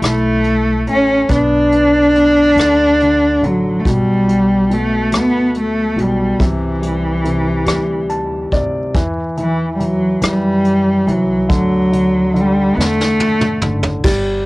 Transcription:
Already playing: grand piano A3 E4
0.02 upright bass B1, cello A3, grand piano E4, cross-stick, closed hi-hat
0.44 closed hi-hat
0.87 upright bass A1, grand piano A3, closed hi-hat
0.91 cello C#4
1.29 upright bass B1, grand piano B3, cello D4, kick, closed hi-hat
1.72 grand piano B3, closed hi-hat
2.15 grand piano B3, closed hi-hat
2.56 upright bass D2, grand piano D3, cross-stick, closed hi-hat
3.00 grand piano D3, closed hi-hat
3.42 upright bass A1, grand piano D3, closed hi-hat
3.46 cello F#3
3.80 cello A3
3.85 upright bass B1, grand piano B2, cello G3, kick, closed hi-hat
4.27 grand piano F#4, closed hi-hat
4.70 grand piano B2, cello A3, closed hi-hat
5.12 upright bass D2, grand piano A3, cross-stick, closed hi-hat
5.17 cello B3
5.54 closed hi-hat
5.59 cello A3
5.96 upright bass B1, grand piano B2, closed hi-hat
6.03 cello G3
6.39 upright bass C2, grand piano C3, kick, closed hi-hat
6.45 cello E3
6.82 grand piano G3, closed hi-hat
7.24 grand piano C3, closed hi-hat
7.66 upright bass D2, grand piano G3, cross-stick, closed hi-hat
8.10 grand piano A5, closed hi-hat
8.51 upright bass D2, grand piano C3 D5, kick, closed hi-hat
8.94 upright bass E2, grand piano E3, kick, closed hi-hat
9.37 grand piano E3, cello E3, closed hi-hat
9.75 cello G3
9.80 grand piano E3, closed hi-hat
9.84 cello F#3
10.22 upright bass F#2, grand piano E3, cross-stick, closed hi-hat
10.26 cello G3
10.65 closed hi-hat
11.07 upright bass C2, grand piano E3, closed hi-hat
11.12 cello F#3
11.49 upright bass D2, grand piano D3, kick, closed hi-hat
11.55 cello F#3
11.92 grand piano D3, closed hi-hat
12.34 grand piano D3, closed hi-hat
12.40 cello G3
12.76 upright bass E2, grand piano D3, cello B3
12.80 cello A3, snare
13.01 snare
13.20 high tom
13.41 mid tom
13.62 upright bass F#1, grand piano D3, mid tom
13.83 floor tom
14.04 upright bass G1, grand piano G3, kick, crash

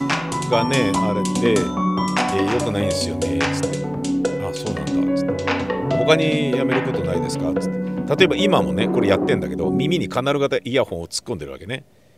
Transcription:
Already playing: 808-style bass F#1, synth pluck E3 B3 C#4, analog synth pad E3 C#4 F#4 B4, grand piano B5, synth bell E6
0.11 808-style bass A1, synth pluck E3, clap
0.32 808-style bass F#1, synth pluck E3, grand piano B5, closed hi-hat
0.42 closed hi-hat
0.52 synth pluck B3, grand piano A5, synth bell D6
0.63 808-style bass F#1
0.73 synth pluck C#4, synth bell C#6, closed hi-hat
0.84 808-style bass C#2
0.94 808-style bass G1, analog synth pad F#3 D4, synth pluck F#3, grand piano B5, closed hi-hat
1.15 synth pluck F#3
1.25 closed hi-hat
1.35 808-style bass G1, synth pluck B3, closed hi-hat
1.46 cross-stick
1.56 808-style bass D2, synth pluck D4, synth bell E6, closed hi-hat
1.77 synth pluck F#3, grand piano C#6
1.97 808-style bass G1, synth pluck F#3, grand piano B5, synth bell D6
2.08 closed hi-hat
2.18 synth pluck B3, grand piano F#5, synth bell C#6, clap, closed hi-hat
2.29 808-style bass G1, closed hi-hat
2.39 synth pluck D4, synth bell B5, cross-stick
2.49 808-style bass G2, clap
2.60 808-style bass B1, synth pluck D3, analog synth pad D3 C#4 F#4 B4, grand piano D5, closed hi-hat
2.80 808-style bass F#2, synth pluck D3, grand piano C#5
2.91 closed hi-hat
3.01 synth pluck B3, closed hi-hat
3.22 synth pluck C#4, grand piano B4, closed hi-hat
3.42 synth pluck D3, clap
3.63 808-style bass B1, synth pluck D3, grand piano B4, closed hi-hat
3.73 closed hi-hat
3.84 synth pluck B3, grand piano A4
3.94 808-style bass B1
4.04 synth pluck C#4, closed hi-hat
4.25 synth pluck D3, grand piano B4, closed hi-hat
4.46 synth pluck D3
4.56 closed hi-hat
4.66 808-style bass B1, synth pluck B3, closed hi-hat
4.77 cross-stick
4.87 808-style bass B1, synth pluck C#4, closed hi-hat
5.08 synth pluck D3, grand piano C#5
5.28 808-style bass F#2, synth pluck D3, grand piano B4
5.39 closed hi-hat
5.49 synth pluck B3, grand piano B4, clap
5.60 808-style bass B1, closed hi-hat
5.70 synth pluck C#4, grand piano A4, cross-stick
5.80 808-style bass D3
5.91 808-style bass F#1, synth pluck E3, analog synth pad E3, grand piano E5, closed hi-hat
6.11 808-style bass F#1, synth pluck E3, grand piano C#5
6.22 closed hi-hat
6.32 synth pluck B3, closed hi-hat
6.53 synth pluck C#4, grand piano B4, closed hi-hat
6.73 synth pluck E3, clap
6.94 808-style bass F#1, synth pluck E3, grand piano B4, closed hi-hat
7.04 closed hi-hat
7.14 synth pluck B3, grand piano A4
7.25 808-style bass F#1
7.35 synth pluck C#4, closed hi-hat
7.46 808-style bass C#2
7.56 808-style bass G1, analog synth pad F#3 D4 F#4, synth pluck F#3, grand piano B4, closed hi-hat
7.77 synth pluck F#3
7.87 closed hi-hat
7.97 808-style bass G1, synth pluck B3, closed hi-hat
8.18 808-style bass D2, synth pluck D4, closed hi-hat
8.39 synth pluck F#3, grand piano C#5
8.59 808-style bass G1, synth pluck F#3, grand piano B4
8.70 closed hi-hat
8.80 synth pluck B3, grand piano F#4, snare
8.87 snare, closed hi-hat
8.94 snare
9.01 synth pluck D4, snare
9.08 snare
9.15 snare
9.22 808-style bass B1, synth pluck D3 F#3 B3 C#4, analog synth pad D3 C#4 F#4 B4, grand piano F#4, snare
9.63 808-style bass B1, synth pluck D3 F#3 B3 C#4, grand piano F#4, crash

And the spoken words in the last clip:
がねあれでえー、よくないんですよね」っつって「あそうなんだ」っつって「他にやめることないですか?」っつって例えば今もねこれやってんだけど耳にカナル型イヤホンを突っ込んでるわけね。